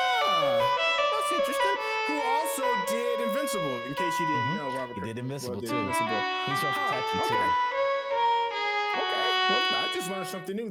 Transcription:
0.00 0.20 F#5 medium
0.21 0.40 D5 medium
0.42 0.61 C#5 medium
0.60 0.80 B4 medium
0.80 0.99 E5 medium
0.98 1.39 D5 medium
1.38 1.59 C#5 medium
1.60 1.80 B4 medium
1.79 2.20 A4 medium
2.20 2.42 A#4 medium
2.43 2.64 C#5 medium
2.63 2.86 B4 medium
2.87 3.06 C#5 medium
3.07 3.95 C#5 medium
3.97 4.83 B4 soft
5.69 5.88 D4 medium
5.91 6.10 E4 medium
6.09 6.50 F#4 medium
6.51 6.93 G4 medium
6.93 7.34 A4 medium
7.33 7.74 B4 medium
7.74 8.13 C#5 medium
8.14 8.53 A#4 medium
8.54 8.93 G#4 medium
8.94 10.35 F#4 medium

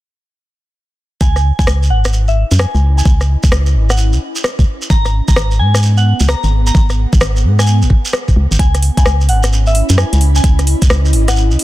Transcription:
1.21 1.52 C#2 medium
1.21 6.21 C#4 medium
1.21 1.41 G#5 medium
1.21 kick loud
1.21 shekere medium
1.36 4.67 E4 medium
1.36 cross-stick soft
1.36 shekere soft
1.59 1.65 C#2 medium
1.59 5.95 D#5 medium
1.59 1.77 G#5 medium
1.59 4.67 B5 medium
1.59 kick loud
1.59 shekere medium
1.67 1.92 C#2 medium
1.67 cross-stick loud
1.67 shekere medium
1.83 shekere soft
1.90 2.44 G#1 medium
1.90 2.11 F#5 medium
2.05 cross-stick medium
2.05 shekere medium
2.13 shekere medium
2.28 2.47 E5 medium
2.28 shekere soft
2.51 2.66 F#2 medium
2.51 shekere medium
2.59 2.80 G#5 medium
2.59 cross-stick loud
2.75 3.02 C#2 medium
2.75 shekere soft
2.98 3.07 G#5 medium
2.98 shekere medium
3.05 3.37 C#2 medium
3.05 kick loud
3.05 shekere medium
3.21 cross-stick soft
3.21 shekere soft
3.43 3.49 C#2 loud
3.43 kick loud
3.43 shekere medium
3.52 3.76 C#2 medium
3.52 cross-stick loud
3.52 shekere medium
3.66 shekere soft
3.75 4.14 G#1 loud
3.90 4.00 F#5 medium
3.90 cross-stick medium
3.90 shekere medium
3.97 shekere medium
4.13 4.19 C#2 medium
4.13 shekere soft
4.36 shekere medium
4.44 cross-stick loud
4.44 shekere medium
4.59 4.65 C#2 loud
4.59 kick medium
4.59 shekere soft
4.67 9.98 B3 medium
4.82 shekere medium
4.87 5.21 G#1 loud
4.87 9.31 G#4 medium
4.87 5.11 A#5 medium
4.87 kick loud
4.87 shekere medium
5.05 cross-stick soft
5.05 shekere soft
5.09 9.98 F#5 medium
5.25 5.34 G#1 loud
5.25 8.59 A#5 medium
5.25 5.47 A#5 medium
5.25 kick loud
5.25 shekere medium
5.36 5.61 G#1 loud
5.36 cross-stick loud
5.36 shekere medium
5.51 shekere soft
5.59 6.13 G#2 medium
5.59 5.80 G#5 medium
5.75 cross-stick medium
5.75 shekere medium
5.83 shekere medium
5.97 6.16 F#5 medium
5.97 shekere soft
6.20 6.35 C#2 medium
6.20 shekere medium
6.28 6.49 A#5 medium
6.28 cross-stick loud
6.28 shekere medium
6.44 6.71 G#1 medium
6.44 shekere soft
6.67 6.77 A#5 medium
6.67 shekere medium
6.75 7.06 G#1 medium
6.75 kick loud
6.75 shekere medium
6.90 cross-stick soft
6.90 shekere soft
7.13 7.19 G#1 loud
7.13 kick loud
7.13 shekere medium
7.21 7.46 G#1 loud
7.21 cross-stick loud
7.21 shekere medium
7.36 shekere soft
7.44 7.84 G#2 loud
7.59 7.69 G#5 medium
7.59 cross-stick medium
7.59 shekere medium
7.67 shekere medium
7.82 7.88 G#1 medium
7.82 shekere soft
7.90 kick medium
8.05 shekere medium
8.13 cross-stick loud
8.28 kick medium
8.28 shekere soft
8.36 8.47 C#2 loud
8.51 8.57 G#1 medium
8.51 shekere medium
8.59 8.90 C#2 loud
8.59 11.63 C#4 medium
8.59 8.80 G#5 medium
8.59 kick loud
8.59 closed hi-hat medium
8.59 shekere medium
8.75 11.63 E4 medium
8.75 cross-stick soft
8.75 closed hi-hat soft
8.75 shekere soft
8.82 11.63 B5 loud
8.82 open hi-hat loud
8.97 9.03 C#2 loud
8.97 9.16 G#5 medium
8.97 kick loud
8.97 closed hi-hat medium
8.97 shekere medium
9.02 9.30 C#2 loud
9.02 11.63 D#5 medium
9.02 cross-stick loud
9.02 shekere medium
9.21 shekere soft
9.29 9.83 G#1 medium
9.29 9.49 F#5 medium
9.29 open hi-hat loud
9.43 cross-stick medium
9.43 closed hi-hat medium
9.43 shekere medium
9.53 shekere medium
9.66 9.85 E5 medium
9.66 shekere soft
9.75 open hi-hat loud
9.89 10.04 F#2 loud
9.89 closed hi-hat medium
9.89 shekere medium
9.98 10.18 G#5 medium
9.98 cross-stick loud
9.98 shekere medium
10.13 10.40 C#2 medium
10.13 closed hi-hat medium
10.13 shekere soft
10.21 open hi-hat medium
10.35 10.46 G#5 medium
10.35 shekere medium
10.44 10.75 C#2 loud
10.44 kick loud
10.44 closed hi-hat medium
10.44 shekere medium
10.59 cross-stick soft
10.59 closed hi-hat soft
10.59 shekere soft
10.67 open hi-hat loud
10.82 10.88 C#2 medium
10.82 kick loud
10.82 closed hi-hat medium
10.82 shekere medium
10.90 11.15 C#2 loud
10.90 cross-stick loud
10.90 shekere medium
11.05 shekere soft
11.13 11.53 G#1 medium
11.13 open hi-hat loud
11.28 11.38 F#5 medium
11.28 cross-stick medium
11.28 closed hi-hat medium
11.28 shekere medium
11.37 shekere medium
11.51 11.57 C#2 medium
11.51 shekere soft
11.59 open hi-hat loud

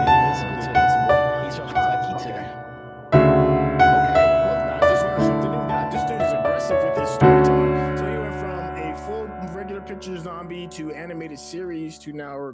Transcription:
0.00 3.11 D2 medium
0.00 3.12 C#3 medium
0.00 3.12 D3 soft
0.00 3.13 F#4 medium
0.00 7.21 C5 medium
0.00 0.75 F#5 medium
0.07 0.71 A5 loud
0.75 1.10 F#5 medium
1.09 1.24 D5 medium
1.75 2.74 F#5 medium
3.12 7.19 D2 medium
3.12 7.20 C#3 medium
3.12 5.16 D3 medium
3.12 7.20 F#4 medium
3.12 3.76 E5 medium
3.79 3.87 F#5 loud
4.15 4.78 E5 medium
4.82 6.43 D5 medium
5.17 7.20 D3 soft
5.17 7.21 A3 soft
5.17 7.21 E4 medium
5.69 6.00 A5 soft
5.94 6.29 F#5 medium
6.20 6.66 E5 medium
6.45 6.87 D5 medium
6.71 7.01 C#5 medium
6.97 7.20 A4 medium
7.21 11.62 D2 medium
7.21 11.63 D3 medium
7.21 11.64 C#4 medium
7.21 11.65 F#4 medium
7.21 11.58 A4 medium

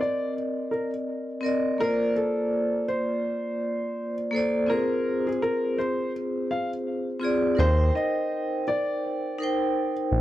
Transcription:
0.00 1.41 C4 medium
0.00 1.43 A#4 medium
0.00 1.44 D5 medium
0.00 0.33 D5 medium
0.00 1.46 D#5 medium
0.71 0.90 A#4 medium
1.41 1.67 C4 medium
1.41 1.68 A#4 medium
1.41 1.69 D5 medium
1.46 1.69 D#5 medium
1.78 2.71 A#3 medium
1.78 2.72 F4 medium
1.78 2.13 A#4 loud
1.78 2.72 C5 medium
1.84 2.73 D5 medium
2.16 2.84 A4 medium
2.88 4.14 C5 medium
4.31 4.56 A#3 medium
4.31 4.57 A4 medium
4.31 4.58 C5 medium
4.36 4.59 D5 medium
4.66 5.59 C4 medium
4.66 5.60 F4 medium
4.66 5.61 G#4 medium
4.66 5.26 A#4 medium
4.72 5.62 C5 medium
5.27 5.40 G#4 medium
5.42 5.78 A#4 medium
5.78 6.11 C5 medium
6.51 6.69 F5 medium
7.19 7.45 C4 medium
7.19 7.46 F4 medium
7.19 7.47 G#4 medium
7.24 7.48 D5 medium
7.55 7.91 D#2 loud
7.55 8.48 D#4 medium
7.55 8.49 A#4 medium
7.55 8.50 C5 medium
7.60 7.92 C5 medium
7.60 8.51 G5 medium
7.95 8.63 D#5 medium
8.68 9.93 D5 medium
9.38 10.06 D#4 medium
9.38 10.07 A#4 medium
9.38 10.08 C5 medium
9.43 10.09 G5 medium
10.12 10.20 A#1 loud

